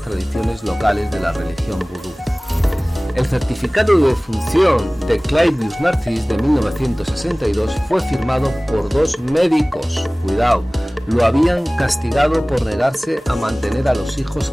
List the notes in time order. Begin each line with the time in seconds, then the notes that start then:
0.12 C#2, closed hi-hat
0.20 open hi-hat
0.35 B3 C#4 E4 G#4 C#5 G#5
0.43 C#2, kick, closed hi-hat
0.66 C#2 F#5, open hi-hat
0.80 B3 C#4 E4 G#4 C#5, kick, cross-stick, closed hi-hat
0.89 cross-stick
1.12 G#1 B3 C#4 E4 G#4 C#5 E5, open hi-hat
1.35 B3 C#4 E4 G#4 C#5, closed hi-hat
1.58 C#2 B3 C#4 E4 G#4 C#5, kick, open hi-hat
1.72 C#2, closed hi-hat
1.81 cross-stick
1.95 cross-stick, closed hi-hat
2.04 open hi-hat
2.18 F#5
2.27 E2 F#5, kick, closed hi-hat
2.50 E2, open hi-hat
2.64 D4 E4 G4 B4 E5, cross-stick, closed hi-hat
2.72 cross-stick
2.95 B1 D4 E4 G4 B4 E5, open hi-hat
3.10 cross-stick
3.18 closed hi-hat
3.41 B1 D4 E4 G4 B4 E5, kick, open hi-hat
3.56 closed hi-hat
3.64 cross-stick
3.78 E2, closed hi-hat
3.87 open hi-hat
4.01 D4 E4 G4 B4 E5 B5
4.10 D#2, kick, closed hi-hat
4.33 D#2 G#5, open hi-hat
4.47 C#4 D#4 F#4 A#4 D#5, kick, cross-stick, closed hi-hat
4.56 cross-stick
4.79 A#1 C#4 D#4 F#4 A#4 D#5, open hi-hat
5.01 C#4 D#4 F#4 A#4 D#5, closed hi-hat
5.24 D#2 C#4 D#4 F#4 A#4 D#5, kick, open hi-hat
5.38 D#2, closed hi-hat
5.47 cross-stick
5.61 G#5, cross-stick, closed hi-hat
5.70 F#5, open hi-hat
5.93 C#2, kick, closed hi-hat
6.07 high bongo
6.16 C#2, open hi-hat
6.30 B3 C#4 E4 G#4 C#5, cross-stick, closed hi-hat
6.39 cross-stick
6.62 G#1 B3 C#4 E4 G#4 C#5, open hi-hat
6.76 cross-stick
6.85 closed hi-hat
7.08 G#1 B3 C#4 E4 G#4 C#5, kick, open hi-hat
7.22 closed hi-hat
7.31 cross-stick
7.45 C#2, closed hi-hat
7.54 open hi-hat
7.68 B3 C#4 E4 G#4 C#5 G#5
7.76 C#2, kick, closed hi-hat
7.91 high bongo
7.99 C#2 F#5, open hi-hat
8.13 B3 C#4 E4 G#4 C#5, kick, cross-stick, closed hi-hat
8.22 cross-stick
8.45 G#1 B3 C#4 E4 G#4 C#5 E5, open hi-hat
8.68 B3 C#4 E4 G#4 C#5, closed hi-hat
8.91 C#2 B3 C#4 E4 G#4 C#5, kick, open hi-hat
9.05 C#2, closed hi-hat
9.14 cross-stick
9.28 cross-stick, closed hi-hat
9.37 open hi-hat
9.51 F#5
9.60 E2 F#5, kick, closed hi-hat
9.74 high bongo
9.82 E2, open hi-hat
9.97 D4 E4 G4 B4 E5, cross-stick, closed hi-hat
10.05 cross-stick
10.28 B1 D4 E4 G4 B4 E5, open hi-hat
10.42 cross-stick
10.51 closed hi-hat
10.74 B1 D4 E4 G4 B4 E5, kick, open hi-hat
10.88 closed hi-hat
10.97 cross-stick
11.11 E2, closed hi-hat
11.20 open hi-hat
11.34 D4 E4 G4 B4 E5 B5
11.43 D#2, kick, closed hi-hat
11.57 high bongo
11.66 D#2 G#5, open hi-hat
11.80 C#4 D#4 F#4 A#4 D#5, kick, cross-stick, closed hi-hat
11.89 cross-stick
12.11 A#1 C#4 D#4 F#4 A#4 D#5, open hi-hat
12.34 C#4 D#4 F#4 A#4 D#5, closed hi-hat
12.48 cross-stick
12.57 D#2, kick, open hi-hat
12.71 D#2 C#4 D#4 F#4 A#4 D#5, closed hi-hat
12.80 cross-stick
12.94 cross-stick
13.03 cross-stick
13.17 cross-stick
13.26 C#2 B3 C#4 E4 G#4 C#5, kick, closed hi-hat, crash, cabasa
13.40 cabasa
13.49 C#2, open hi-hat
13.63 B3 C#4 E4 G#4 C#5, cross-stick, closed hi-hat, cabasa
13.72 cross-stick, cabasa
13.86 high bongo, cabasa
13.95 G#1 B3 C#4 E4 G#4 C#5, open hi-hat
14.09 cross-stick, cabasa
14.18 closed hi-hat, cabasa
14.32 cabasa
14.40 G#1 B3 C#4 E4 G#4 C#5, kick, open hi-hat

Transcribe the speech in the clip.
tradiciones locales de la religión vudú. El certificado de defunción de Clavius Narcís de 1962 fue firmado por dos médicos. Cuidado, lo habían castigado por negarse a mantener a los hijos